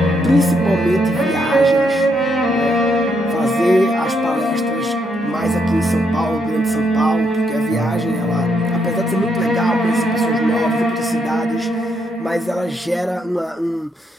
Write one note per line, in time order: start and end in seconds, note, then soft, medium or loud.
0.00 0.24 F2 medium
0.00 0.28 D#3 medium
0.28 0.59 F3 medium
0.58 1.19 A3 medium
1.20 1.51 D#4 medium
1.51 2.13 C#4 medium
2.13 2.43 C4 medium
2.42 3.06 A#3 medium
3.07 3.39 G#3 medium
3.39 4.03 A#3 medium
4.05 4.37 C4 medium
4.36 5.03 A#3 medium
5.03 5.39 G#3 medium
5.38 6.07 F2 medium
5.38 6.12 A3 medium
6.12 6.50 A#3 medium
6.49 7.70 A3 medium
7.73 7.93 A#2 medium
7.94 9.45 F3 medium
7.94 12.49 A#3 medium